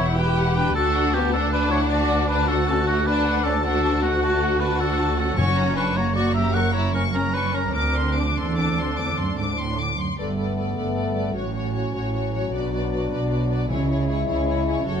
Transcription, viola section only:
Already playing: E4
0.18 G4
0.76 F#4
1.34 D4
2.50 F#4
3.08 D4
3.66 F#4
5.38 C#4
5.96 A#3
6.55 A#3
7.15 C#4
7.75 D4
10.19 A4
10.39 A4
10.58 A4
10.77 A4
10.96 A4
11.15 A4
11.35 F#4
11.55 F#4
11.75 F#4
11.95 F#4
12.14 F#4
12.34 F#4
12.53 F#4
12.73 F#4
12.93 F#4
13.11 F#4
13.30 F#4
13.49 F#4
13.69 E4
13.89 E4
14.09 E4
14.28 E4
14.47 E4
14.67 E4
14.86 F#4

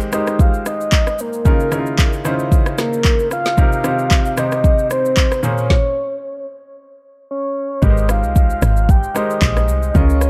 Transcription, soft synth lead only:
0.14 D#5
0.41 F5
0.67 D#5
1.20 A#4
2.80 A#4
3.33 F5
4.39 D#5
4.92 C5
5.45 C#5
7.31 C#5
7.84 D#5
8.11 F5
8.90 G5
9.17 D#5
9.96 C#5

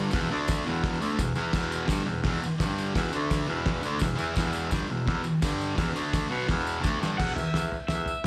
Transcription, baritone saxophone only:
Already playing: G2
0.14 E2
0.31 D2
0.66 E2
1.01 D2
1.19 E2
1.34 E2
1.54 E2
1.90 G2
2.05 E2
2.25 E2
2.60 G2
2.96 E2
3.14 D2
3.49 E2
3.84 D2
4.01 E2
4.19 E2
4.37 E2
4.73 G2
4.88 E2
5.08 E2
5.24 E2
5.43 G2
5.78 E2
5.95 D2
6.30 B2
6.49 E2
6.85 D2
7.01 G2
7.20 E2
7.36 E2
7.54 E2
7.90 E2

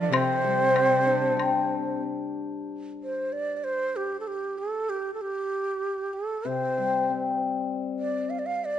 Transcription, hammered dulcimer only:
0.12 C3
0.44 G3
0.75 C4
1.06 D4
1.37 G4
6.45 C3
6.78 G3
7.10 C4

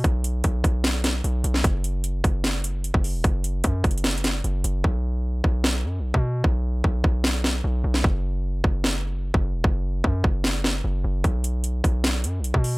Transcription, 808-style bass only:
0.04 B1
0.44 B1
0.64 B1
1.24 B1
1.44 B1
1.64 F#1
2.24 F#1
2.94 F#1
3.14 E1
3.24 F#1
3.64 F#2
3.84 F#1
4.44 F#1
4.64 F#1
4.84 B1
5.44 B1
5.84 F#2
5.99 B1
6.14 B2
6.44 B1
6.84 B1
7.04 B1
7.64 B1
7.84 B1
8.04 F#1
8.64 F#1
9.34 F#1
9.54 E1
9.64 F#1
10.04 F#2
10.24 F#1
10.84 F#1
11.04 F#1
11.24 B1
11.84 B1
12.24 F#2
12.39 B1
12.54 B2

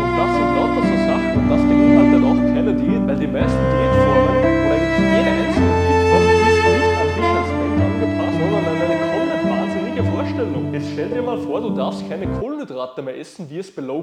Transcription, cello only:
Already playing: F4
0.83 E4
1.34 D4
3.39 C4
4.43 E4
5.57 A4
7.22 F4
7.49 D4
7.78 E4
12.24 C4

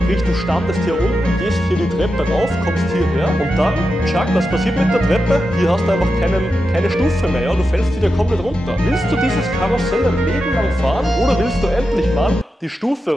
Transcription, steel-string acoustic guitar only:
0.00 F3 G#3 C#4 F4 A#4
0.25 F3 G#3 C#4 F4 A#4
0.50 F3 G#3 C#4 F4 A#4
0.75 F3 G#3 C#4 F4 A#4
0.89 C#4 F4 A#4
1.00 F3 G#3 C#4 F4 A#4
1.25 F3 G#3 C#4 F4 A#4
1.49 F3 G#3 C#4 F4 A#4
1.75 F3 G#3 C#4 F4 A#4
1.89 C#4 F4 A#4
2.00 F3 G#3 C#4 F4 A#4
2.26 F3 G#3 C#4 F4 A#4
2.50 F3 G#3 C#4 F4 A#4
2.76 F3 G#3 C#4 F4 A#4
2.89 C#4 F4 A#4
3.01 D#3 F#3 C#4 D#4 A#4
3.26 D#3 F#3 C#4 D#4 A#4
3.51 D#3 F#3 C#4 D#4 A#4
3.76 D#3 F#3 C#4 D#4 A#4
3.90 C#4 D#4 A#4
4.02 D#3 F#3 C#4 D#4 A#4
4.27 D#3 F#3 C#4 D#4 A#4
4.52 D#3 F#3 C#4 D#4 A#4
4.76 D#3 F#3 C#4 D#4 A#4
4.90 C#4 D#4 A#4
5.02 F3 G#3 C#4 F4 A#4
5.26 F3 G#3 C#4 F4 A#4
5.51 F3 G#3 C#4 F4 A#4
5.78 F3 G#3 C#4 F4 A#4
5.91 C#4 F4 A#4
6.03 F3 G#3 C#4 F4 A#4
6.27 F3 G#3 C#4 F4 A#4
6.52 F3 G#3 C#4 F4 A#4
6.76 F3 G#3 C#4 F4 A#4
6.91 C#4 F4 A#4
7.01 F3 C4 D#4 A4
7.27 F3 C4 D#4 A4
7.52 F3 C4 D#4 A4
7.77 F3 C4 D#4 A4
7.90 C4 D#4 A4
8.03 F3 C4 D#4 A4
8.28 F3 C4 D#4 A4
8.54 F3 C4 D#4 A4
8.78 F3 C4 D#4 A4
8.92 C4 D#4 A4
9.04 F3 G#3 C#4 F4 A#4
9.29 F3 G#3 C#4 F4 A#4
9.53 F3 G#3 C#4 F4 A#4
9.78 F3 G#3 C#4 F4 A#4
9.92 C#4 F4 A#4
10.04 F3 C4 D#4 A4
10.27 F3 C4 D#4 A4
10.53 F3 C4 D#4 A4
10.78 F3 C4 D#4 A4
10.93 C4 D#4 A4
11.04 F3 G#3 C#4 F4 A#4
11.29 F3 G#3 C#4 F4 A#4
11.53 F3 G#3 C#4 F4 A#4
11.79 F3 G#3 C#4 F4 A#4
11.92 C#4 F4 A#4
12.03 F3 G#3 C#4 F4 A#4
12.28 F3 G#3 C#4 F4 A#4

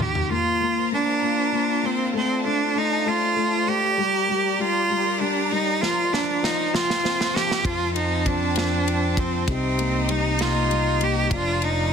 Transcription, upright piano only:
0.00 D#3
0.30 A#3
0.61 A#3
0.92 A#3
1.22 A#3
1.52 A#3
1.83 A#3
2.13 A3
2.45 A3
2.75 A3
3.06 A3
3.36 A3
3.67 A3
3.98 G3
4.29 G3
4.59 G3
4.90 G3
5.21 G3
5.51 G3
5.82 F3
6.12 F3
6.43 F3
6.73 F3
7.04 C4
7.33 F3
7.64 F3
7.95 F3
8.25 F3
8.56 F3
8.87 F3
9.18 F3
9.49 C3
9.78 A#3
10.09 G3
10.40 A#3
10.70 G3
11.00 A#3
11.30 F3
11.60 F3

